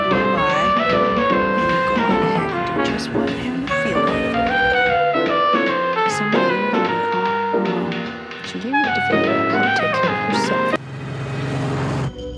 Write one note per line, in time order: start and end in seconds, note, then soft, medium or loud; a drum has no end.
0.00 0.14 D5 medium
0.10 0.48 F2 medium
0.10 0.34 G3 medium
0.10 0.34 C4 medium
0.10 0.35 D4 medium
0.10 0.35 F4 medium
0.10 0.35 A4 medium
0.10 0.37 C5 medium
0.10 kick soft
0.10 ride medium
0.37 0.55 C#5 loud
0.37 kick medium
0.49 0.88 C2 loud
0.49 kick soft
0.49 hi-hat pedal medium
0.49 ride medium
0.54 0.81 D5 loud
0.63 snare soft
0.76 0.95 E5 loud
0.76 snare medium
0.76 ride medium
0.89 1.28 A#1 loud
0.89 1.14 G3 medium
0.89 1.14 C4 medium
0.89 1.14 D4 medium
0.89 1.14 F4 medium
0.89 1.14 A4 medium
0.89 kick soft
0.89 hi-hat pedal medium
0.89 ride medium
0.94 1.20 D5 medium
1.02 snare soft
1.16 1.34 C#5 loud
1.16 snare soft
1.16 ride soft
1.29 1.54 A1 medium
1.29 1.54 G3 medium
1.29 1.54 C4 medium
1.29 1.54 D4 medium
1.29 1.54 F4 medium
1.29 1.54 A4 medium
1.29 2.01 C5 medium
1.29 kick soft
1.29 ride medium
1.56 snare soft
1.68 2.07 B1 medium
1.68 kick soft
1.68 hi-hat pedal medium
1.68 ride medium
1.95 2.13 A#4 medium
1.95 snare medium
1.95 ride soft
2.08 2.47 C2 medium
2.08 2.33 G3 medium
2.08 2.33 C4 medium
2.08 2.33 D4 medium
2.08 2.33 F4 medium
2.08 2.33 A4 medium
2.08 2.40 A4 medium
2.08 snare medium
2.21 mid tom medium
2.35 2.54 G4 medium
2.35 mid tom medium
2.47 2.87 C#2 medium
2.47 kick medium
2.47 crash medium
2.53 2.77 F4 medium
2.76 2.87 A#3 medium
2.76 2.87 C#4 medium
2.76 2.85 C#4 medium
2.76 2.87 D#4 medium
2.76 2.87 F4 medium
2.76 2.88 G#4 medium
2.88 3.13 D#2 medium
2.88 kick soft
2.88 hi-hat pedal medium
2.88 ride medium
3.15 3.27 A#3 medium
3.15 3.27 C#4 medium
3.15 3.27 D#4 medium
3.15 3.27 F4 medium
3.15 3.27 G#4 medium
3.15 muted upright bass stroke soft
3.27 3.66 F2 medium
3.27 kick soft
3.27 hi-hat pedal medium
3.27 ride medium
3.54 kick soft
3.67 4.06 D#2 medium
3.67 3.94 C#5 medium
3.67 kick soft
3.67 ride medium
3.95 4.45 A#3 medium
3.95 4.45 C#4 medium
3.95 4.45 D#4 medium
3.95 4.45 G4 medium
3.95 4.45 A4 medium
3.95 4.11 D5 medium
4.07 4.46 A#1 medium
4.07 4.33 D#5 medium
4.07 kick soft
4.07 hi-hat pedal medium
4.07 ride medium
4.34 4.51 F5 medium
4.34 ride medium
4.46 4.86 C2 medium
4.46 4.74 G5 loud
4.46 kick soft
4.46 hi-hat pedal medium
4.46 ride medium
4.73 4.91 F#5 loud
4.73 ride soft
4.86 5.25 D2 medium
4.86 5.13 F5 medium
4.86 kick soft
4.86 ride medium
5.13 5.26 C4 medium
5.13 5.26 D4 medium
5.13 5.26 E4 medium
5.13 5.26 F4 medium
5.13 5.26 A4 medium
5.13 5.31 E5 medium
5.26 5.65 E2 medium
5.26 kick soft
5.26 hi-hat pedal medium
5.26 ride medium
5.30 5.57 D5 loud
5.53 5.65 C4 medium
5.53 5.65 D4 medium
5.53 5.66 E4 medium
5.53 5.66 F4 medium
5.53 5.66 A4 medium
5.53 5.71 C#5 medium
5.53 snare soft
5.53 ride medium
5.66 6.05 F2 medium
5.66 5.95 C5 medium
5.66 kick soft
5.66 hi-hat pedal medium
5.66 ride medium
5.93 6.11 A4 loud
5.93 ride soft
6.05 6.45 D2 medium
6.05 kick soft
6.05 ride medium
6.10 6.37 G#4 medium
6.32 6.45 C4 medium
6.32 6.45 D4 medium
6.32 6.45 F4 medium
6.32 6.45 F#4 medium
6.32 6.45 A#4 medium
6.32 6.51 C5 loud
6.32 snare medium
6.32 ride medium
6.46 6.84 A#2 medium
6.46 kick soft
6.50 6.75 B4 medium
6.72 6.85 C4 medium
6.72 6.85 D4 medium
6.72 6.85 F4 medium
6.72 6.85 F#4 medium
6.72 6.87 A4 medium
6.72 6.85 A#4 medium
6.72 snare medium
6.84 7.24 G#2 medium
6.84 kick soft
6.84 hi-hat pedal medium
6.84 ride medium
6.89 8.03 A#4 medium
7.12 ride soft
7.25 7.64 G2 medium
7.25 kick soft
7.25 ride medium
7.53 8.03 A#3 medium
7.53 8.03 D4 medium
7.53 8.03 F4 medium
7.53 8.03 G4 medium
7.53 8.04 A#4 medium
7.65 8.03 F2 medium
7.65 kick soft
7.65 hi-hat pedal medium
7.65 ride medium
7.91 kick medium
7.91 ride medium
8.04 8.43 E2 medium
8.04 kick soft
8.04 hi-hat pedal medium
8.31 ride medium
8.44 8.83 F#2 medium
8.44 kick soft
8.44 ride medium
8.73 8.89 G#5 loud
8.84 9.22 C#2 medium
8.84 kick soft
8.84 snare soft
8.84 hi-hat pedal medium
8.84 ride medium
8.88 9.12 F#5 medium
9.10 9.49 G#3 medium
9.10 9.49 C#4 medium
9.10 9.49 E4 medium
9.10 9.49 F#4 medium
9.10 9.49 A#4 medium
9.10 9.29 D#5 loud
9.10 kick medium
9.10 ride medium
9.23 9.62 A#1 medium
9.23 kick soft
9.23 hi-hat pedal soft
9.23 ride medium
9.28 9.55 E5 medium
9.50 9.64 G#3 medium
9.50 9.64 C4 medium
9.50 9.64 D#4 medium
9.50 9.64 G4 medium
9.50 9.64 A#4 medium
9.50 kick medium
9.50 ride medium
9.54 9.69 F#5 loud
9.63 10.02 G#1 medium
9.63 kick soft
9.63 snare soft
9.63 ride medium
9.67 9.81 G5 loud
9.79 9.95 D#5 loud
9.90 10.09 C5 medium
9.90 kick medium
10.03 10.42 G1 medium
10.03 kick soft
10.03 hi-hat pedal medium
10.03 ride medium
10.08 10.33 G#4 medium
10.30 10.69 G#3 medium
10.30 10.69 C4 medium
10.30 10.69 D#4 medium
10.30 10.69 G4 medium
10.30 10.69 A#4 medium
10.30 10.48 A#4 medium
10.30 ride medium
10.43 10.76 A#1 medium
10.43 10.72 C5 medium
10.43 kick soft
10.43 hi-hat pedal medium
10.43 ride medium
10.70 10.76 A#3 medium
10.70 10.76 C#4 medium
10.70 10.76 E4 medium
10.70 10.76 G4 medium
10.70 10.76 D#5 loud
10.70 ride medium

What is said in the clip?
blow by, and you go on ahead and do just what and how you feel like. Someday you're gonna be all alone, so you need to figure out how to take care of yourself.